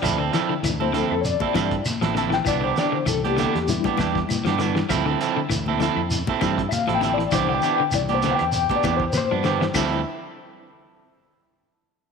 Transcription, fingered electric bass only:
X:1
M:4/4
L:1/16
Q:"Swing 16ths" 1/4=99
K:Ddor
V:1 name="Fingered electric bass" clef=bass
D,,2 z2 D,,3 F,,2 z G,,2 z A,,,3 | C,,2 z2 C,,3 E,,2 z E,,2 z G,,3 | D,,2 z2 D,,3 F,,2 z G,,2 z A,,,3 | C,,2 z2 C,,3 E,,2 z E,,2 z G,,3 |
D,,2 z12 z2 |]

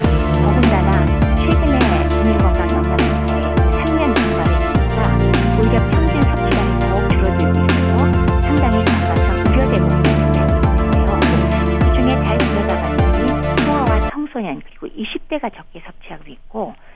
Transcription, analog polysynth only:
X:1
M:4/4
L:1/16
Q:1/4=102
K:Dm
V:1 name="Analog polysynth"
[FAde] [FAde]2 [FAde] [FAde]2 [FAde] [FAde] [FAdg] [FAde]2 [FAde] [FAde]2 [FAde] [FAde] | [FAde] [FAde]2 [FAde] [FAde]2 [FAde] [FAde] [FAdg] [FAde]2 [FAde] [FAde]2 [FAde] [FAde] | [GBdf] [GBdf]2 [GBdf] [GBdf]2 [GBdf] [GBdf] [GBdb] [GBdf]2 [GBdf] [GBdf]2 [GBdf] [GBdf] | [FAcf] [FAcf]2 [FAcf] [FAcf]2 [FAcf] [FAcf] [FAca] [FAcf]2 [FAcf] [FAcf]2 [FAcf] [FAcf] |
[FAde] [FAde]2 [FAde] [FAde]2 [FAde] [FAde] [FAdg] [FAde]2 [FAde] [FAde]2 [FAde] [FAde] | [FAde] [FAde]2 [FAde] [FAde]2 [FAde] [FAde] [FAdg] [FAde]2 [FAde] [FAde]2 [FAde] [FAde] |]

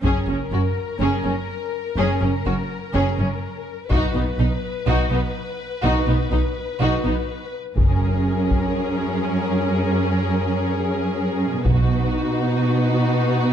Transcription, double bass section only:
X:1
M:4/4
L:1/8
Q:1/4=124
K:F#
V:1 name="Double bass section" clef=bass
F,,, F,,, F,,, z F,,, F,,, z2 | F,,, F,,, F,,, z F,,, F,,, z2 | B,,, B,,, B,,, z B,,, B,,, z2 | B,,, B,,, B,,, z B,,, B,,, z2 |
F,,,2 z6 | z8 | B,,,2 z6 |]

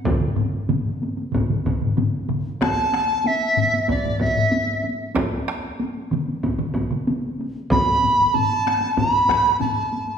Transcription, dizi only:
X:1
M:4/4
L:1/8
Q:1/4=94
K:none
V:1 name="Dizi"
z8 | a2 e2 d e2 z | z8 | b2 a2 b2 a2 |]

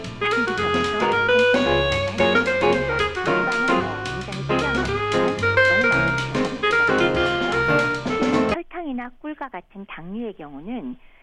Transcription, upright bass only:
X:1
M:4/4
L:1/8
Q:"Swing" 1/4=225
K:Bbm
V:1 name="Upright bass" clef=bass
B,,,4 F,,,2 E,,2 | A,,,4 D,,2 =G,,2 | G,,4 D,,2 =E,,2 | E,,4 A,,,2 C,,2 |
D,,4 A,,,3 A,,, | =G,,,3 B,,, C,,3 z | F,,4 C,,3 z | C,,4 F,,4 |]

